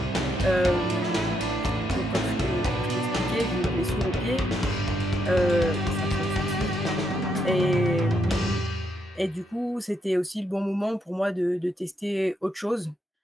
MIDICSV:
0, 0, Header, 1, 5, 480
1, 0, Start_track
1, 0, Key_signature, 1, "major"
1, 0, Tempo, 497512
1, 621, Time_signature, 4, 2, 24, 8
1, 10128, End_track
2, 0, Start_track
2, 0, Title_t, "Cello"
2, 0, Program_c, 0, 42
2, 0, Note_on_c, 0, 55, 83
2, 346, Note_off_c, 0, 55, 0
2, 629, Note_on_c, 0, 62, 110
2, 982, Note_on_c, 0, 64, 111
2, 997, Note_off_c, 0, 62, 0
2, 1337, Note_off_c, 0, 64, 0
2, 1343, Note_on_c, 0, 62, 105
2, 1793, Note_off_c, 0, 62, 0
2, 1841, Note_on_c, 0, 60, 89
2, 2059, Note_off_c, 0, 60, 0
2, 2076, Note_on_c, 0, 60, 98
2, 2255, Note_off_c, 0, 60, 0
2, 2255, Note_on_c, 0, 60, 69
2, 2329, Note_on_c, 0, 62, 106
2, 2343, Note_off_c, 0, 60, 0
2, 4002, Note_off_c, 0, 62, 0
2, 4471, Note_on_c, 0, 67, 100
2, 7919, Note_off_c, 0, 67, 0
2, 8019, Note_on_c, 0, 67, 89
2, 8218, Note_off_c, 0, 67, 0
2, 10128, End_track
3, 0, Start_track
3, 0, Title_t, "Distorted electric guitar"
3, 0, Program_c, 1, 30
3, 0, Note_on_c, 1, 48, 113
3, 0, Note_on_c, 1, 55, 110
3, 0, Note_on_c, 1, 60, 115
3, 122, Note_off_c, 1, 48, 0
3, 123, Note_off_c, 1, 55, 0
3, 131, Note_off_c, 1, 60, 0
3, 134, Note_on_c, 1, 48, 76
3, 134, Note_on_c, 1, 55, 94
3, 143, Note_on_c, 1, 60, 97
3, 353, Note_off_c, 1, 48, 0
3, 357, Note_off_c, 1, 55, 0
3, 364, Note_on_c, 1, 48, 88
3, 365, Note_off_c, 1, 60, 0
3, 369, Note_on_c, 1, 55, 92
3, 376, Note_on_c, 1, 60, 91
3, 599, Note_off_c, 1, 48, 0
3, 601, Note_off_c, 1, 55, 0
3, 605, Note_off_c, 1, 60, 0
3, 607, Note_on_c, 1, 45, 91
3, 612, Note_on_c, 1, 52, 112
3, 617, Note_on_c, 1, 57, 116
3, 1078, Note_off_c, 1, 45, 0
3, 1085, Note_off_c, 1, 52, 0
3, 1088, Note_off_c, 1, 57, 0
3, 1089, Note_on_c, 1, 45, 81
3, 1096, Note_on_c, 1, 52, 93
3, 1099, Note_on_c, 1, 57, 93
3, 1327, Note_off_c, 1, 45, 0
3, 1330, Note_off_c, 1, 52, 0
3, 1336, Note_off_c, 1, 57, 0
3, 1338, Note_on_c, 1, 45, 96
3, 1341, Note_on_c, 1, 52, 95
3, 1348, Note_on_c, 1, 57, 96
3, 1570, Note_off_c, 1, 45, 0
3, 1575, Note_off_c, 1, 52, 0
3, 1577, Note_off_c, 1, 57, 0
3, 1582, Note_on_c, 1, 45, 94
3, 1587, Note_on_c, 1, 52, 113
3, 1589, Note_on_c, 1, 57, 107
3, 2049, Note_off_c, 1, 45, 0
3, 2052, Note_off_c, 1, 52, 0
3, 2056, Note_off_c, 1, 57, 0
3, 2060, Note_on_c, 1, 45, 87
3, 2063, Note_on_c, 1, 52, 98
3, 2067, Note_on_c, 1, 57, 94
3, 2288, Note_off_c, 1, 45, 0
3, 2294, Note_off_c, 1, 52, 0
3, 2299, Note_on_c, 1, 45, 86
3, 2302, Note_off_c, 1, 57, 0
3, 2305, Note_on_c, 1, 52, 100
3, 2313, Note_on_c, 1, 57, 85
3, 2530, Note_off_c, 1, 45, 0
3, 2533, Note_off_c, 1, 52, 0
3, 2537, Note_off_c, 1, 57, 0
3, 2549, Note_on_c, 1, 47, 110
3, 2556, Note_on_c, 1, 54, 111
3, 2556, Note_on_c, 1, 59, 123
3, 3018, Note_off_c, 1, 47, 0
3, 3022, Note_off_c, 1, 59, 0
3, 3023, Note_off_c, 1, 54, 0
3, 3029, Note_on_c, 1, 47, 80
3, 3033, Note_on_c, 1, 59, 94
3, 3035, Note_on_c, 1, 54, 94
3, 3262, Note_off_c, 1, 47, 0
3, 3265, Note_off_c, 1, 54, 0
3, 3271, Note_off_c, 1, 59, 0
3, 3273, Note_on_c, 1, 47, 89
3, 3276, Note_on_c, 1, 54, 103
3, 3283, Note_on_c, 1, 59, 91
3, 3492, Note_off_c, 1, 47, 0
3, 3497, Note_off_c, 1, 54, 0
3, 3503, Note_off_c, 1, 59, 0
3, 3503, Note_on_c, 1, 47, 92
3, 3508, Note_on_c, 1, 54, 110
3, 3515, Note_on_c, 1, 59, 104
3, 3966, Note_off_c, 1, 47, 0
3, 3972, Note_off_c, 1, 54, 0
3, 3975, Note_off_c, 1, 59, 0
3, 3977, Note_on_c, 1, 47, 77
3, 3984, Note_on_c, 1, 54, 88
3, 3987, Note_on_c, 1, 59, 99
3, 4211, Note_off_c, 1, 47, 0
3, 4218, Note_off_c, 1, 54, 0
3, 4222, Note_on_c, 1, 47, 85
3, 4223, Note_off_c, 1, 59, 0
3, 4230, Note_on_c, 1, 54, 88
3, 4234, Note_on_c, 1, 59, 94
3, 4451, Note_on_c, 1, 43, 101
3, 4453, Note_off_c, 1, 47, 0
3, 4456, Note_off_c, 1, 54, 0
3, 4458, Note_off_c, 1, 59, 0
3, 4473, Note_on_c, 1, 50, 110
3, 4493, Note_on_c, 1, 55, 115
3, 7948, Note_off_c, 1, 43, 0
3, 7959, Note_off_c, 1, 50, 0
3, 7969, Note_off_c, 1, 55, 0
3, 8001, Note_on_c, 1, 43, 95
3, 8021, Note_on_c, 1, 50, 101
3, 8041, Note_on_c, 1, 55, 112
3, 8224, Note_off_c, 1, 43, 0
3, 8234, Note_off_c, 1, 50, 0
3, 8243, Note_off_c, 1, 55, 0
3, 10128, End_track
4, 0, Start_track
4, 0, Title_t, "Picked electric bass"
4, 0, Program_c, 2, 34
4, 151, Note_on_c, 2, 36, 99
4, 310, Note_off_c, 2, 36, 0
4, 386, Note_on_c, 2, 32, 92
4, 547, Note_off_c, 2, 32, 0
4, 629, Note_on_c, 2, 33, 92
4, 790, Note_off_c, 2, 33, 0
4, 879, Note_on_c, 2, 45, 88
4, 1037, Note_off_c, 2, 45, 0
4, 1123, Note_on_c, 2, 33, 105
4, 1280, Note_off_c, 2, 33, 0
4, 1357, Note_on_c, 2, 33, 87
4, 1516, Note_off_c, 2, 33, 0
4, 1593, Note_on_c, 2, 33, 100
4, 1754, Note_off_c, 2, 33, 0
4, 1831, Note_on_c, 2, 33, 85
4, 1993, Note_off_c, 2, 33, 0
4, 2075, Note_on_c, 2, 33, 98
4, 2236, Note_off_c, 2, 33, 0
4, 2314, Note_on_c, 2, 36, 87
4, 2475, Note_off_c, 2, 36, 0
4, 2558, Note_on_c, 2, 35, 97
4, 2718, Note_off_c, 2, 35, 0
4, 2791, Note_on_c, 2, 47, 92
4, 2954, Note_off_c, 2, 47, 0
4, 3034, Note_on_c, 2, 35, 89
4, 3195, Note_off_c, 2, 35, 0
4, 3273, Note_on_c, 2, 35, 84
4, 3435, Note_off_c, 2, 35, 0
4, 3516, Note_on_c, 2, 35, 99
4, 3677, Note_off_c, 2, 35, 0
4, 3752, Note_on_c, 2, 35, 93
4, 3914, Note_off_c, 2, 35, 0
4, 3994, Note_on_c, 2, 35, 92
4, 4155, Note_off_c, 2, 35, 0
4, 4235, Note_on_c, 2, 30, 81
4, 4396, Note_off_c, 2, 30, 0
4, 4472, Note_on_c, 2, 31, 85
4, 7920, Note_off_c, 2, 31, 0
4, 8015, Note_on_c, 2, 31, 101
4, 8216, Note_off_c, 2, 31, 0
4, 10128, End_track
5, 0, Start_track
5, 0, Title_t, "Drums"
5, 144, Note_on_c, 9, 38, 122
5, 144, Note_on_c, 9, 51, 95
5, 241, Note_off_c, 9, 38, 0
5, 241, Note_off_c, 9, 51, 0
5, 384, Note_on_c, 9, 36, 80
5, 390, Note_on_c, 9, 51, 73
5, 481, Note_off_c, 9, 36, 0
5, 487, Note_off_c, 9, 51, 0
5, 625, Note_on_c, 9, 51, 102
5, 627, Note_on_c, 9, 36, 100
5, 722, Note_off_c, 9, 51, 0
5, 723, Note_off_c, 9, 36, 0
5, 866, Note_on_c, 9, 51, 78
5, 962, Note_off_c, 9, 51, 0
5, 995, Note_on_c, 9, 38, 32
5, 1091, Note_off_c, 9, 38, 0
5, 1105, Note_on_c, 9, 38, 110
5, 1105, Note_on_c, 9, 51, 96
5, 1201, Note_off_c, 9, 38, 0
5, 1201, Note_off_c, 9, 51, 0
5, 1357, Note_on_c, 9, 51, 82
5, 1453, Note_off_c, 9, 51, 0
5, 1590, Note_on_c, 9, 36, 81
5, 1594, Note_on_c, 9, 51, 102
5, 1686, Note_off_c, 9, 36, 0
5, 1690, Note_off_c, 9, 51, 0
5, 1831, Note_on_c, 9, 36, 89
5, 1840, Note_on_c, 9, 51, 77
5, 1927, Note_off_c, 9, 36, 0
5, 1936, Note_off_c, 9, 51, 0
5, 2073, Note_on_c, 9, 38, 119
5, 2073, Note_on_c, 9, 51, 101
5, 2169, Note_off_c, 9, 38, 0
5, 2169, Note_off_c, 9, 51, 0
5, 2309, Note_on_c, 9, 51, 79
5, 2310, Note_on_c, 9, 36, 80
5, 2406, Note_off_c, 9, 51, 0
5, 2407, Note_off_c, 9, 36, 0
5, 2552, Note_on_c, 9, 36, 109
5, 2559, Note_on_c, 9, 51, 107
5, 2648, Note_off_c, 9, 36, 0
5, 2655, Note_off_c, 9, 51, 0
5, 2797, Note_on_c, 9, 51, 80
5, 2893, Note_off_c, 9, 51, 0
5, 3035, Note_on_c, 9, 38, 112
5, 3035, Note_on_c, 9, 51, 103
5, 3131, Note_off_c, 9, 38, 0
5, 3131, Note_off_c, 9, 51, 0
5, 3279, Note_on_c, 9, 51, 82
5, 3375, Note_off_c, 9, 51, 0
5, 3512, Note_on_c, 9, 36, 97
5, 3609, Note_off_c, 9, 36, 0
5, 3751, Note_on_c, 9, 36, 80
5, 3848, Note_off_c, 9, 36, 0
5, 3871, Note_on_c, 9, 36, 80
5, 3967, Note_off_c, 9, 36, 0
5, 3992, Note_on_c, 9, 36, 85
5, 4088, Note_off_c, 9, 36, 0
5, 4232, Note_on_c, 9, 36, 95
5, 4328, Note_off_c, 9, 36, 0
5, 4352, Note_on_c, 9, 38, 99
5, 4448, Note_off_c, 9, 38, 0
5, 4468, Note_on_c, 9, 36, 105
5, 4470, Note_on_c, 9, 49, 83
5, 4564, Note_off_c, 9, 36, 0
5, 4566, Note_off_c, 9, 49, 0
5, 4703, Note_on_c, 9, 49, 46
5, 4706, Note_on_c, 9, 36, 65
5, 4800, Note_off_c, 9, 49, 0
5, 4802, Note_off_c, 9, 36, 0
5, 4826, Note_on_c, 9, 57, 44
5, 4922, Note_off_c, 9, 57, 0
5, 4946, Note_on_c, 9, 36, 60
5, 4949, Note_on_c, 9, 49, 47
5, 5043, Note_off_c, 9, 36, 0
5, 5046, Note_off_c, 9, 49, 0
5, 5069, Note_on_c, 9, 57, 42
5, 5166, Note_off_c, 9, 57, 0
5, 5182, Note_on_c, 9, 49, 50
5, 5184, Note_on_c, 9, 36, 66
5, 5279, Note_off_c, 9, 49, 0
5, 5280, Note_off_c, 9, 36, 0
5, 5302, Note_on_c, 9, 57, 50
5, 5398, Note_off_c, 9, 57, 0
5, 5421, Note_on_c, 9, 36, 64
5, 5421, Note_on_c, 9, 49, 50
5, 5517, Note_off_c, 9, 49, 0
5, 5518, Note_off_c, 9, 36, 0
5, 5537, Note_on_c, 9, 57, 52
5, 5633, Note_off_c, 9, 57, 0
5, 5661, Note_on_c, 9, 36, 69
5, 5662, Note_on_c, 9, 49, 52
5, 5757, Note_off_c, 9, 36, 0
5, 5758, Note_off_c, 9, 49, 0
5, 5774, Note_on_c, 9, 57, 52
5, 5870, Note_off_c, 9, 57, 0
5, 5888, Note_on_c, 9, 49, 52
5, 5899, Note_on_c, 9, 36, 64
5, 5985, Note_off_c, 9, 49, 0
5, 5995, Note_off_c, 9, 36, 0
5, 6012, Note_on_c, 9, 57, 55
5, 6109, Note_off_c, 9, 57, 0
5, 6133, Note_on_c, 9, 49, 51
5, 6138, Note_on_c, 9, 36, 64
5, 6229, Note_off_c, 9, 49, 0
5, 6235, Note_off_c, 9, 36, 0
5, 6251, Note_on_c, 9, 57, 55
5, 6348, Note_off_c, 9, 57, 0
5, 6373, Note_on_c, 9, 49, 56
5, 6378, Note_on_c, 9, 36, 61
5, 6470, Note_off_c, 9, 49, 0
5, 6475, Note_off_c, 9, 36, 0
5, 6492, Note_on_c, 9, 57, 49
5, 6588, Note_off_c, 9, 57, 0
5, 6611, Note_on_c, 9, 38, 91
5, 6708, Note_off_c, 9, 38, 0
5, 6735, Note_on_c, 9, 38, 92
5, 6832, Note_off_c, 9, 38, 0
5, 6854, Note_on_c, 9, 48, 91
5, 6951, Note_off_c, 9, 48, 0
5, 6968, Note_on_c, 9, 48, 95
5, 7064, Note_off_c, 9, 48, 0
5, 7092, Note_on_c, 9, 48, 104
5, 7189, Note_off_c, 9, 48, 0
5, 7218, Note_on_c, 9, 47, 99
5, 7314, Note_off_c, 9, 47, 0
5, 7331, Note_on_c, 9, 47, 98
5, 7428, Note_off_c, 9, 47, 0
5, 7456, Note_on_c, 9, 45, 112
5, 7553, Note_off_c, 9, 45, 0
5, 7582, Note_on_c, 9, 45, 96
5, 7678, Note_off_c, 9, 45, 0
5, 7706, Note_on_c, 9, 45, 106
5, 7802, Note_off_c, 9, 45, 0
5, 7823, Note_on_c, 9, 43, 99
5, 7920, Note_off_c, 9, 43, 0
5, 7946, Note_on_c, 9, 43, 103
5, 8015, Note_on_c, 9, 36, 124
5, 8019, Note_on_c, 9, 38, 102
5, 8019, Note_on_c, 9, 49, 106
5, 8043, Note_off_c, 9, 43, 0
5, 8112, Note_off_c, 9, 36, 0
5, 8115, Note_off_c, 9, 38, 0
5, 8115, Note_off_c, 9, 49, 0
5, 10128, End_track
0, 0, End_of_file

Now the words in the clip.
donc comme je, t'expliquais, j'ai eu une blessure au pied, une fracture de fatigue. Et, du coup, c'était aussi le bon moment pour moi de, tester autre chose,